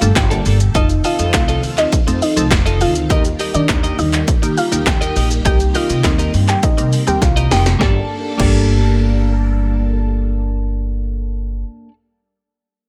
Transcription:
Already playing: string machine A#2 D3 G4 A4
0.01 upright bass G1, synth pluck G3 A3 A#3 D4 A4, muted clean electric guitar stroke, closed hi-hat, shaker
0.16 upright bass G1, synth pluck G4 G5, muted clean electric guitar stroke, kick, snare, clap, closed hi-hat, shaker
0.30 clean electric guitar A#3 D4 A4, closed hi-hat, shaker
0.45 upright bass G1, clean electric guitar A#3 D4 A4, open hi-hat, shaker
0.60 muted clean electric guitar stroke, closed hi-hat, shaker
0.75 upright bass F1, string machine D#3 C4 F4, synth pluck D#4 D#5, clean electric guitar F4 A4 D#5, kick, closed hi-hat, shaker
0.89 muted clean electric guitar stroke, closed hi-hat, shaker
1.04 clean electric guitar F4 A4 D#5, synth pluck F4 F5, open hi-hat, shaker
1.19 upright bass F2, clean electric guitar F4 A4 D#5, closed hi-hat, shaker
1.34 upright bass C2, synth pluck F3 A3 C4 D#4 F4 A4 F5, kick, snare, clap, closed hi-hat, shaker
1.48 clean electric guitar F4 A4 D#5, closed hi-hat, shaker
1.63 upright bass D#2, open hi-hat, shaker
1.78 synth pluck D#4 D#5, muted clean electric guitar stroke, clap, closed hi-hat, shaker
1.92 muted clean electric guitar stroke, muted upright bass stroke, kick, closed hi-hat, shaker
2.07 upright bass F2, synth pluck F3 A3 C4 D#4 A4, muted clean electric guitar stroke, closed hi-hat, shaker
2.22 synth pluck D#4 D#5, open hi-hat, shaker
2.36 upright bass C2, synth pluck F3 A3 C4 D#4 A4, muted clean electric guitar stroke, closed hi-hat, shaker
2.51 upright bass F1, muted clean electric guitar stroke, kick, snare, clap, closed hi-hat, shaker
2.66 clean electric guitar F4 A4 D#5, closed hi-hat, shaker
2.80 upright bass D2, clean electric guitar F4 A4 D#5, synth pluck F4 F5, open hi-hat, shaker
2.95 closed hi-hat, shaker
3.10 upright bass D#2, string machine G3 A#3 G4, synth pluck D#4 D#5, clean electric guitar G4 A#4 D#5, kick, closed hi-hat, shaker
3.25 muted clean electric guitar stroke, closed hi-hat, shaker
3.39 clean electric guitar G4 A#4 D#5, open hi-hat, shaker
3.54 upright bass D#3, synth pluck D4 D5, clean electric guitar G4 A#4 D#5, closed hi-hat, shaker
3.69 upright bass D#2, synth pluck A#3 D#4 G4, kick, snare, clap, closed hi-hat, shaker
3.83 clean electric guitar G4 A#4 D#5, closed hi-hat, shaker
3.98 upright bass D#2, synth pluck D#4 D#5, muted clean electric guitar stroke, open hi-hat, shaker
4.13 muted clean electric guitar stroke, clap, closed hi-hat, shaker
4.28 muted clean electric guitar stroke, muted upright bass stroke, kick, closed hi-hat, shaker
4.42 upright bass D#3, synth pluck A#3 D#4 G4, muted clean electric guitar stroke, closed hi-hat, shaker
4.57 synth pluck F4 F5, open hi-hat, shaker
4.72 upright bass D#2, synth pluck A#3 D#4 G4, muted clean electric guitar stroke, closed hi-hat, shaker
4.86 upright bass D#2, synth pluck G4 G5, muted clean electric guitar stroke, kick, snare, clap, closed hi-hat, shaker
5.01 clean electric guitar G4 A#4 D#5, closed hi-hat, shaker
5.16 upright bass A#1, clean electric guitar G4 A#4 D#5, open hi-hat, shaker
5.30 muted clean electric guitar stroke, closed hi-hat, shaker
5.45 upright bass C2, string machine C4, clean electric guitar G4 A#4 D#5, synth pluck G4 G5, kick, closed hi-hat, shaker
5.60 muted clean electric guitar stroke, closed hi-hat, shaker
5.74 synth pluck F4 F5, clean electric guitar G4 A#4 D#5, open hi-hat, shaker
5.89 upright bass C3, clean electric guitar G4 A#4 D#5, closed hi-hat, shaker
6.04 upright bass D#2, synth pluck G3 A#3 C4 D#4 A#4 D#5, kick, snare, clap, closed hi-hat, shaker
6.19 clean electric guitar G4 A#4 D#5, closed hi-hat, shaker
6.33 upright bass G2, muted clean electric guitar stroke, open hi-hat, shaker
6.48 synth pluck G4 G5, muted clean electric guitar stroke, clap, closed hi-hat, shaker
6.63 synth pluck D#4 D#5, muted clean electric guitar stroke, muted upright bass stroke, kick, closed hi-hat, shaker
6.77 upright bass C3, synth pluck G3 A#3 C4 D#4 A#4, muted clean electric guitar stroke, closed hi-hat, shaker
6.93 open hi-hat, shaker
7.07 upright bass D#2, synth pluck G3 A#3 C4 D#4 G4 G5, muted clean electric guitar stroke, closed hi-hat, shaker
7.22 upright bass C2, synth pluck F4 F5, muted clean electric guitar stroke, kick, snare, closed hi-hat, shaker
7.36 clean electric guitar G4 A#4 D#5, closed hi-hat, shaker
7.51 upright bass F1, clean electric guitar G4 A#4 D#5, synth pluck G4 G5, snare, open hi-hat, shaker
7.66 muted clean electric guitar stroke, snare, closed hi-hat, shaker
7.79 upright bass G1, synth pluck G3 A#3 D4 G4, string machine G3 A#3 D4 A4, clean electric guitar A#3 D4, kick, snare
7.83 synth pluck A4, clean electric guitar A4
8.37 upright bass G1, synth pluck G3 A#3 D4 G4, clean electric guitar A#3 D4, kick, crash
8.41 synth pluck A4, clean electric guitar A4

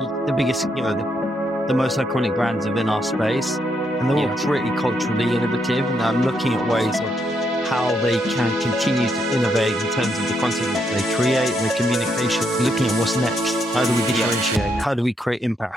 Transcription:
Already playing: grand piano E3 G#3 C#4 E4, supersaw synth E4 G#4 C#5, soft synth lead E5
0.04 open hi-hat, shaker
0.16 shaker
0.28 shaker
0.39 shaker
0.51 open hi-hat, shaker
0.62 grand piano E3 G#3 C#4 E4, shaker
0.75 shaker
0.87 shaker
0.99 open hi-hat, shaker
1.11 shaker
1.21 grand piano E3 G#3 C#4 E4, soft synth lead C#5, shaker
1.35 shaker
1.46 open hi-hat, shaker
1.58 shaker
1.70 soft synth lead B4, shaker
1.82 shaker
1.94 open hi-hat, shaker
2.06 shaker
2.18 soft synth lead B4, shaker
2.30 shaker
2.40 grand piano E3 G#3 C#4 E4, open hi-hat, shaker
2.54 shaker
2.66 shaker
2.77 shaker
2.89 open hi-hat, shaker
3.01 shaker
3.12 grand piano D#3 F#3 B3 D#4, supersaw synth D#4 F#4 B4, shaker
3.25 shaker
3.37 open hi-hat, shaker
3.49 shaker
3.61 shaker
3.73 shaker
3.84 open hi-hat, shaker
3.96 shaker
4.08 shaker
4.20 shaker
4.32 open hi-hat, shaker
4.43 grand piano D#3 F#3 B3 D#4, shaker
4.56 shaker
4.68 shaker
4.80 open hi-hat, shaker
4.92 shaker
5.02 grand piano D#3 F#3 B3 D#4, shaker
5.16 shaker
5.27 open hi-hat, shaker
5.39 shaker
5.51 shaker
5.63 shaker
5.75 open hi-hat, shaker
5.87 shaker
5.99 shaker
6.11 shaker
6.22 grand piano D#3 F#3 B3 F#4, open hi-hat, shaker
6.33 grand piano D#3 F#3 B3 D#4, shaker
6.46 shaker
6.58 shaker
6.70 open hi-hat, shaker
6.82 shaker
6.93 grand piano E3 G#3 B3 E4, supersaw synth E4 G#4 B4, soft synth lead E5, shaker
7.06 shaker
7.18 open hi-hat, shaker
7.30 shaker
7.42 shaker
7.54 shaker
7.65 open hi-hat, shaker
7.77 shaker
7.89 soft synth lead C#5, shaker
8.01 shaker
8.13 soft synth lead B4, open hi-hat, shaker
8.24 grand piano E3 G#3 B3 E4, shaker
8.37 soft synth lead B4, shaker
8.49 shaker
8.61 open hi-hat, shaker
8.73 soft synth lead C#5, shaker
8.83 grand piano E3 G#3 B3 E4, shaker
8.96 shaker
9.08 open hi-hat, shaker
9.20 shaker
9.32 soft synth lead B4, shaker
9.44 shaker
9.56 soft synth lead G#4, open hi-hat, shaker
9.68 shaker
9.80 shaker
9.92 shaker
10.02 grand piano E3 G#3 B3 E4, open hi-hat, shaker
10.16 shaker
10.27 shaker
10.39 shaker
10.51 open hi-hat, shaker
10.63 shaker
10.74 grand piano E3 A3 C#4 E4, supersaw synth E4 A4 C#5, soft synth lead E5, shaker
10.87 shaker
10.99 open hi-hat, shaker
11.11 shaker
11.23 shaker
11.35 shaker
11.46 open hi-hat, shaker
11.58 shaker
11.70 soft synth lead C#5, shaker
11.82 shaker
11.94 soft synth lead B4, open hi-hat, shaker
12.05 grand piano E3 A3 C#4 E4, shaker
12.18 shaker
12.30 shaker
12.42 soft synth lead A4, open hi-hat, shaker
12.54 shaker
12.64 grand piano E3 A3 C#4 E4, soft synth lead E4, shaker
12.77 shaker
12.89 open hi-hat, shaker
13.01 shaker
13.13 shaker
13.25 shaker
13.37 open hi-hat, shaker
13.49 shaker
13.61 reverse cymbal, shaker
13.73 shaker
13.83 grand piano E3 A3 C#4 E4, open hi-hat, shaker
13.96 shaker
14.08 shaker
14.20 shaker
14.32 open hi-hat, shaker
14.44 shaker
14.55 sub bass C#2, grand piano E3 G#3 C#4 E4, supersaw synth E4 G#4 C#5, soft synth lead G#5, kick, snare, riser
14.80 open hi-hat

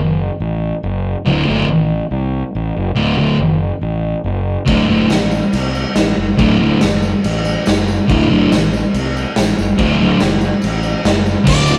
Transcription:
0.00 fingered electric bass F#1
0.40 fingered electric bass A1
0.83 fingered electric bass F#1
1.25 fingered electric bass D1, distorted electric guitar D2 A2 D3
1.46 fingered electric bass F#1, distorted electric guitar D2 A2 D3
1.69 fingered electric bass A1
2.11 fingered electric bass C2
2.55 fingered electric bass A1
2.77 fingered electric bass F#1
2.96 fingered electric bass D1, distorted electric guitar D2 A2 D3
3.17 distorted electric guitar D2 A2 D3
3.39 fingered electric bass F#1
3.81 fingered electric bass A1
4.24 fingered electric bass F#1
4.65 fingered electric bass D1, distorted electric guitar D2 A2 D3, kick, crash
4.88 fingered electric bass F#1, distorted electric guitar D2 A2 D3
5.09 fingered electric bass A1, snare, tambourine, crash
5.31 tambourine
5.53 fingered electric bass C2, tambourine, crash
5.75 tambourine
5.95 fingered electric bass A1, snare, tambourine, crash
6.17 fingered electric bass F#1
6.37 fingered electric bass D1, distorted electric guitar D2 A2 D3, kick, crash
6.58 distorted electric guitar D2 A2 D3
6.81 fingered electric bass F#1, snare, tambourine, crash
7.02 tambourine
7.24 fingered electric bass A1, tambourine, crash
7.45 tambourine
7.66 fingered electric bass F#1, snare, tambourine, crash
7.88 tambourine
8.08 fingered electric bass D1, distorted electric guitar D2 A2 D3, kick, crash
8.30 fingered electric bass F#1, distorted electric guitar D2 A2 D3
8.52 fingered electric bass A1, snare, tambourine, crash
8.73 tambourine
8.94 fingered electric bass C2, tambourine, crash
9.17 tambourine
9.36 fingered electric bass A1, snare, tambourine, crash
9.58 fingered electric bass F#1, tambourine
9.78 fingered electric bass D1, distorted electric guitar D2 A2 D3, kick, tambourine, crash
9.98 distorted electric guitar D2 A2 D3
10.20 fingered electric bass F#1, snare, tambourine, crash
10.41 tambourine
10.62 fingered electric bass A1, tambourine, crash
10.83 tambourine
11.05 fingered electric bass F#1, snare, tambourine, crash
11.26 tambourine
11.44 fingered electric bass D1, distorted electric guitar D2 A2 D3, kick, crash, tambourine
11.49 lead electric guitar D5
11.67 distorted electric guitar D2 A2 D3, ride, tambourine

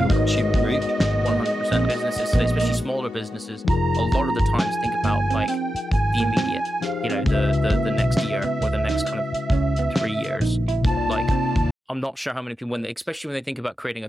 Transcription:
Already playing: tine electric piano C3 A#3 D#4 F4 F5, accordion F5
0.06 tine electric piano G#3 D#4 F#4, string section B3 F#4, accordion D#5, kick
0.10 fingered electric bass G#1, string section G#3, clean electric guitar D#4, tine electric piano A#4 B4, closed hi-hat
0.15 tine electric piano C#5
0.37 closed hi-hat
0.54 clean electric guitar B3, kick, closed hi-hat
0.82 closed hi-hat
1.00 fingered electric bass G#1, snare, closed hi-hat
1.26 clean electric guitar A#3, closed hi-hat
1.46 muted clean electric guitar stroke, closed hi-hat
1.72 fingered electric bass A#1, clean electric guitar C4, closed hi-hat
1.90 muted clean electric guitar stroke, closed hi-hat
2.16 muted fingered electric bass stroke, closed hi-hat
2.33 fingered electric bass A#1, clean electric guitar B3, kick, closed hi-hat
2.60 clean electric guitar A#3, closed hi-hat
3.65 fingered electric bass F1, tine electric piano F3 D#4, kick
3.69 tine electric piano F4 G#4, accordion A#5, closed hi-hat
3.73 tine electric piano A#4
3.94 closed hi-hat
4.12 clean electric guitar C4, kick, closed hi-hat
4.39 fingered electric bass G#1, kick, closed hi-hat
4.58 accordion G#5, muted clean electric guitar stroke, snare, closed hi-hat
4.84 muted fingered electric bass stroke, closed hi-hat
5.03 fingered electric bass G1, clean electric guitar A#3, closed hi-hat
5.30 clean electric guitar C4, closed hi-hat
5.48 clean electric guitar C4, accordion G5, closed hi-hat
5.74 muted fingered electric bass stroke, closed hi-hat
5.92 fingered electric bass G#1, accordion G#5, muted clean electric guitar stroke, kick, closed hi-hat
6.18 clean electric guitar A#3, closed hi-hat
6.37 clean electric guitar C4, snare, closed hi-hat
6.65 closed hi-hat
6.81 tine electric piano F3 D#4 G4 G#4, accordion F5, muted clean electric guitar stroke, snare, closed hi-hat
6.85 tine electric piano C5
7.10 clean electric guitar C4, closed hi-hat
7.23 fingered electric bass C#2, tine electric piano C#3 G#3 C#4, kick, closed hi-hat
7.28 tine electric piano E4 F#4, accordion E5
7.32 tine electric piano B4
7.53 closed hi-hat
7.70 clean electric guitar A#3, kick, closed hi-hat
7.98 fingered electric bass B1, closed hi-hat
8.17 snare, closed hi-hat
8.42 clean electric guitar B3, muted fingered electric bass stroke, closed hi-hat
8.61 fingered electric bass C#2, muted clean electric guitar stroke, closed hi-hat
8.89 clean electric guitar D#4, snare, closed hi-hat
9.06 muted clean electric guitar stroke, closed hi-hat
9.32 muted fingered electric bass stroke, closed hi-hat
9.50 fingered electric bass C#2, clean electric guitar C#4, kick, closed hi-hat
9.76 clean electric guitar B3, closed hi-hat
9.96 muted clean electric guitar stroke, snare, closed hi-hat
10.24 closed hi-hat
10.40 fingered electric bass A#1, clean electric guitar D#4, closed hi-hat
10.68 clean electric guitar E4, closed hi-hat
10.81 fingered electric bass C2, tine electric piano C3 A#3, string section C3 A#3 D#4 F4 D5, kick
10.85 tine electric piano D#4 F4, accordion A5, closed hi-hat
10.90 tine electric piano C5
10.97 tine electric piano D5
11.11 closed hi-hat
11.29 clean electric guitar C4, kick, closed hi-hat
11.56 fingered electric bass D#2, kick, closed hi-hat

